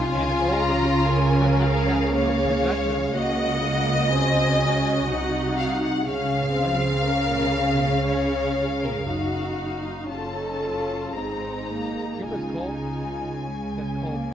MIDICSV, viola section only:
0, 0, Header, 1, 2, 480
1, 0, Start_track
1, 0, Key_signature, -5, "major"
1, 0, Tempo, 975610
1, 46, Time_signature, 3, 2, 24, 8
1, 527, Tempo, 1061947
1, 1007, Tempo, 998336
1, 1487, Tempo, 978793
1, 3407, Tempo, 1016949
1, 4847, Tempo, 1061947
1, 5327, Tempo, 1117318
1, 5807, Tempo, 1165049
1, 6651, End_track
2, 0, Start_track
2, 0, Title_t, "Viola section"
2, 0, Program_c, 0, 48
2, 49, Note_on_c, 0, 61, 69
2, 50, Note_on_c, 0, 65, 69
2, 519, Note_off_c, 0, 61, 0
2, 519, Note_off_c, 0, 65, 0
2, 525, Note_on_c, 0, 70, 78
2, 526, Note_on_c, 0, 61, 77
2, 997, Note_off_c, 0, 61, 0
2, 1006, Note_off_c, 0, 70, 0
2, 1011, Note_on_c, 0, 68, 76
2, 1013, Note_on_c, 0, 58, 72
2, 1253, Note_off_c, 0, 58, 0
2, 1254, Note_on_c, 0, 56, 81
2, 1488, Note_off_c, 0, 56, 0
2, 1489, Note_off_c, 0, 68, 0
2, 1495, Note_on_c, 0, 66, 65
2, 1498, Note_on_c, 0, 58, 66
2, 1728, Note_off_c, 0, 66, 0
2, 1729, Note_on_c, 0, 65, 70
2, 1955, Note_off_c, 0, 58, 0
2, 1957, Note_off_c, 0, 65, 0
2, 1963, Note_on_c, 0, 66, 70
2, 1964, Note_on_c, 0, 60, 73
2, 2202, Note_off_c, 0, 60, 0
2, 2209, Note_on_c, 0, 61, 68
2, 2449, Note_off_c, 0, 61, 0
2, 2453, Note_on_c, 0, 63, 65
2, 2925, Note_on_c, 0, 68, 58
2, 2926, Note_on_c, 0, 61, 67
2, 2927, Note_off_c, 0, 66, 0
2, 2930, Note_off_c, 0, 63, 0
2, 3161, Note_off_c, 0, 61, 0
2, 3162, Note_on_c, 0, 60, 61
2, 3398, Note_off_c, 0, 68, 0
2, 3406, Note_off_c, 0, 60, 0
2, 3408, Note_on_c, 0, 61, 69
2, 3408, Note_on_c, 0, 70, 63
2, 3645, Note_off_c, 0, 70, 0
2, 3647, Note_on_c, 0, 68, 61
2, 4365, Note_off_c, 0, 61, 0
2, 4366, Note_off_c, 0, 68, 0
2, 4368, Note_on_c, 0, 66, 49
2, 4370, Note_on_c, 0, 63, 50
2, 4842, Note_off_c, 0, 63, 0
2, 4850, Note_off_c, 0, 66, 0
2, 4854, Note_on_c, 0, 61, 54
2, 4855, Note_on_c, 0, 69, 54
2, 5331, Note_off_c, 0, 61, 0
2, 5332, Note_off_c, 0, 69, 0
2, 5332, Note_on_c, 0, 60, 49
2, 5333, Note_on_c, 0, 68, 45
2, 5566, Note_off_c, 0, 60, 0
2, 5570, Note_on_c, 0, 58, 49
2, 5801, Note_off_c, 0, 68, 0
2, 5806, Note_off_c, 0, 58, 0
2, 5811, Note_on_c, 0, 65, 39
2, 5813, Note_on_c, 0, 56, 39
2, 6232, Note_off_c, 0, 65, 0
2, 6242, Note_off_c, 0, 56, 0
2, 6293, Note_on_c, 0, 56, 43
2, 6515, Note_off_c, 0, 56, 0
2, 6536, Note_on_c, 0, 58, 46
2, 6651, Note_off_c, 0, 58, 0
2, 6651, End_track
0, 0, End_of_file